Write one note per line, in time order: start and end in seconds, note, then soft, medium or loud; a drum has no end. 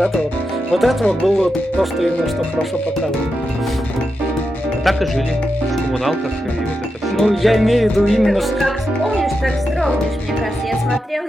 0.00 0.26 A1 medium
0.00 0.99 D#5 loud
0.13 high bongo medium
0.13 high conga loud
0.13 short guiro medium
0.13 claves medium
0.31 0.81 E2 medium
0.31 0.44 G3 medium
0.31 0.44 B3 medium
0.31 0.44 C#4 medium
0.31 0.44 E4 medium
0.31 high conga soft
0.31 short guiro medium
0.49 0.68 G3 medium
0.49 0.68 B3 medium
0.49 0.68 C#4 medium
0.49 0.68 E4 loud
0.49 high bongo medium
0.49 high conga soft
0.49 long guiro medium
0.67 high bongo soft
0.67 high conga soft
0.67 claves medium
0.76 1.01 G3 medium
0.76 1.01 B3 medium
0.76 1.01 C#4 medium
0.76 1.01 G4 medium
0.84 1.67 G#1 medium
0.84 1.01 E5 medium
0.84 high bongo soft
0.84 low bongo medium
0.84 high conga medium
0.84 short guiro medium
1.02 1.19 F#5 medium
1.02 high bongo soft
1.02 short guiro medium
1.11 1.20 G3 medium
1.11 1.20 B3 medium
1.11 1.20 C#4 medium
1.11 1.20 E4 medium
1.20 1.39 G#4 medium
1.20 high bongo medium
1.20 high conga soft
1.20 long guiro medium
1.20 claves medium
1.37 1.71 C5 medium
1.37 high bongo soft
1.37 high conga soft
1.55 high bongo medium
1.55 high conga loud
1.55 short guiro medium
1.72 2.22 D#2 medium
1.72 1.85 A#3 medium
1.72 1.85 C4 medium
1.72 1.86 D#4 medium
1.72 1.86 F4 medium
1.72 high conga soft
1.72 short guiro medium
1.90 2.09 A#3 medium
1.90 2.09 C4 medium
1.90 2.09 D#4 medium
1.90 2.10 F4 medium
1.90 2.18 C5 medium
1.90 high bongo medium
1.90 high conga soft
1.90 long guiro medium
1.90 claves medium
2.08 high bongo soft
2.08 high conga soft
2.18 2.42 A#3 medium
2.18 2.42 C4 medium
2.18 2.42 D#4 medium
2.18 2.42 F4 medium
2.18 2.27 D5 medium
2.26 3.08 G2 medium
2.26 2.60 D#5 medium
2.26 high bongo soft
2.26 low bongo medium
2.26 high conga medium
2.26 short guiro medium
2.43 high bongo soft
2.43 high conga medium
2.43 short guiro medium
2.43 claves medium
2.53 2.61 A#3 medium
2.53 2.61 C4 medium
2.53 2.62 D#4 medium
2.53 2.62 F4 medium
2.61 3.12 C#5 medium
2.61 high bongo medium
2.61 high conga soft
2.61 long guiro medium
2.78 high bongo soft
2.78 high conga soft
2.96 high bongo medium
2.96 high conga loud
2.96 short guiro medium
2.96 claves medium
3.08 high bongo medium
3.14 3.47 C2 medium
3.14 3.26 A#3 medium
3.14 3.26 C#4 medium
3.14 3.26 F4 medium
3.14 3.27 A4 medium
3.14 high conga loud
3.14 short guiro medium
3.20 high bongo medium
3.25 high conga medium
3.31 3.50 A#3 medium
3.31 3.50 C4 medium
3.31 3.51 E4 medium
3.31 3.51 G4 loud
3.31 low bongo medium
3.31 long guiro medium
3.43 low bongo medium
3.49 3.66 A#1 medium
3.49 low conga medium
3.49 claves medium
3.55 3.83 A#3 medium
3.55 3.83 C4 medium
3.55 3.83 E4 medium
3.55 3.83 G4 medium
3.55 low bongo medium
3.66 4.50 C2 medium
3.66 low bongo medium
3.66 short guiro medium
3.72 low conga medium
3.78 low bongo medium
3.84 low conga medium
3.84 short guiro medium
3.90 4.02 A#3 medium
3.90 4.02 C4 medium
3.90 low bongo medium
3.94 4.03 E4 medium
3.94 4.03 G4 loud
3.94 low conga medium
4.01 high bongo medium
4.01 high conga soft
4.01 long guiro medium
4.01 claves medium
4.19 4.26 A#3 medium
4.19 4.26 D4 medium
4.19 4.26 D#4 medium
4.19 4.26 G4 loud
4.19 high conga soft
4.28 4.53 A#3 medium
4.28 4.53 D4 medium
4.28 4.53 D#4 medium
4.28 4.53 G4 medium
4.37 4.55 F5 medium
4.37 high bongo medium
4.37 high conga loud
4.37 short guiro medium
4.55 5.04 C2 medium
4.55 4.73 D5 medium
4.55 high bongo soft
4.55 high conga soft
4.55 short guiro medium
4.64 5.01 A#3 medium
4.64 5.01 D4 medium
4.64 5.01 D#4 medium
4.64 5.01 G4 medium
4.72 4.90 D#5 medium
4.72 high bongo medium
4.72 high conga soft
4.72 low conga medium
4.72 long guiro medium
4.72 claves medium
4.90 5.07 D5 medium
4.90 high bongo soft
4.90 high conga soft
4.90 low conga medium
5.07 5.90 A#1 medium
5.07 5.26 E5 medium
5.07 high bongo soft
5.07 low bongo medium
5.07 high conga medium
5.07 short guiro medium
5.16 5.43 A#3 medium
5.16 5.43 D4 medium
5.16 5.43 D#4 medium
5.16 5.43 G4 medium
5.25 5.59 D5 medium
5.25 high bongo soft
5.25 short guiro medium
5.25 claves medium
5.42 high bongo medium
5.42 high conga soft
5.42 long guiro medium
5.60 5.67 C4 medium
5.60 5.67 D4 medium
5.60 5.67 F4 medium
5.60 5.67 G4 medium
5.60 high conga soft
5.69 5.94 C4 medium
5.69 5.94 D4 medium
5.69 5.94 F4 medium
5.69 5.95 G4 loud
5.78 high bongo medium
5.78 high conga loud
5.78 short guiro medium
5.78 claves medium
5.95 6.28 F2 medium
5.95 high bongo soft
5.95 high conga soft
5.95 short guiro medium
6.05 6.42 C4 loud
6.05 6.42 D4 loud
6.05 6.42 F4 medium
6.05 6.42 G4 loud
6.13 high bongo medium
6.13 high conga soft
6.13 long guiro medium
6.31 6.47 F2 medium
6.31 6.48 D#5 medium
6.31 high bongo soft
6.31 high conga soft
6.31 claves medium
6.48 7.31 D#2 medium
6.48 6.65 F5 medium
6.48 high bongo soft
6.48 low bongo medium
6.48 high conga medium
6.48 short guiro medium
6.57 6.84 C4 medium
6.57 6.84 D4 medium
6.57 6.84 F4 medium
6.57 6.84 G4 medium
6.66 6.83 G5 medium
6.66 high bongo soft
6.66 high conga medium
6.66 short guiro medium
6.83 high bongo medium
6.83 high conga soft
6.83 long guiro medium
6.83 claves medium
7.01 7.08 A#3 loud
7.01 7.08 D4 medium
7.01 7.08 F4 medium
7.01 7.08 G4 loud
7.01 high conga soft
7.11 7.35 A#3 medium
7.11 7.35 D4 medium
7.11 7.36 F4 medium
7.11 7.36 G4 medium
7.19 7.37 F5 medium
7.19 high bongo medium
7.19 high conga loud
7.19 short guiro medium
7.37 7.86 A#1 medium
7.37 7.55 D5 medium
7.37 high bongo soft
7.37 high conga soft
7.37 short guiro medium
7.46 7.83 A#3 medium
7.46 7.83 D4 medium
7.46 7.83 F4 medium
7.46 7.83 G4 medium
7.54 8.04 D#5 loud
7.54 high bongo medium
7.54 high conga soft
7.54 low conga medium
7.54 long guiro medium
7.54 claves medium
7.72 high bongo soft
7.72 high conga soft
7.89 8.72 G1 medium
7.89 high bongo soft
7.89 low bongo medium
7.89 high conga medium
7.89 short guiro medium
7.99 8.25 A#3 medium
7.99 8.25 D4 medium
7.99 8.25 F4 medium
7.99 8.25 G4 medium
8.06 8.25 C5 medium
8.06 high bongo soft
8.06 short guiro medium
8.06 claves medium
8.24 8.43 B4 medium
8.24 high bongo medium
8.24 high conga soft
8.24 long guiro medium
8.42 8.49 B3 medium
8.42 8.49 D4 medium
8.42 8.49 F4 medium
8.42 8.49 G4 medium
8.42 8.60 C5 medium
8.42 high conga soft
8.51 8.76 B3 medium
8.51 8.76 D4 medium
8.51 8.76 F4 medium
8.51 8.76 G4 medium
8.59 8.79 C#5 medium
8.59 high bongo medium
8.59 high conga loud
8.59 short guiro medium
8.59 claves medium
8.77 9.11 G2 medium
8.77 8.96 D#5 medium
8.77 high bongo soft
8.77 high conga soft
8.77 short guiro medium
8.87 9.24 B3 medium
8.87 9.24 D4 medium
8.87 9.24 F4 medium
8.87 9.24 G4 loud
8.94 9.14 D5 medium
8.94 high bongo medium
8.94 high conga soft
8.94 long guiro medium
9.13 9.29 D2 medium
9.13 9.25 G5 medium
9.13 high bongo soft
9.13 high conga soft
9.13 claves medium
9.30 10.13 C2 medium
9.30 high bongo soft
9.30 low bongo medium
9.30 high conga medium
9.30 short guiro medium
9.40 9.66 B3 medium
9.40 9.67 D4 medium
9.40 9.67 F4 medium
9.40 9.67 G4 medium
9.47 9.67 D5 medium
9.47 high bongo soft
9.47 high conga medium
9.47 short guiro medium
9.65 9.84 D#5 medium
9.65 high bongo medium
9.65 high conga soft
9.65 long guiro medium
9.65 claves medium
9.84 9.90 A#3 medium
9.84 9.90 D4 medium
9.84 9.91 D#4 medium
9.84 9.91 G4 medium
9.84 10.02 D5 medium
9.84 high conga soft
9.93 10.18 A#3 medium
9.93 10.17 D4 medium
9.93 10.18 D#4 medium
9.93 10.18 G4 medium
10.01 high bongo medium
10.01 high conga loud
10.01 short guiro medium
10.19 10.69 G2 medium
10.19 high bongo soft
10.19 high conga soft
10.19 short guiro medium
10.28 10.65 A#3 medium
10.28 10.65 D4 medium
10.28 10.65 D#4 medium
10.28 10.66 G4 loud
10.36 high bongo medium
10.36 high conga soft
10.36 low conga medium
10.36 long guiro medium
10.36 claves medium
10.54 10.73 G5 medium
10.54 high bongo soft
10.54 high conga soft
10.54 low conga medium
10.72 10.98 A#1 medium
10.72 10.90 G#5 medium
10.72 high bongo soft
10.72 low bongo medium
10.72 high conga medium
10.72 short guiro medium
10.81 10.98 A#3 medium
10.81 10.98 D4 medium
10.81 10.98 D#4 medium
10.81 10.98 G4 medium
10.90 10.98 G5 loud
10.90 high bongo soft
10.90 short guiro medium
10.90 claves medium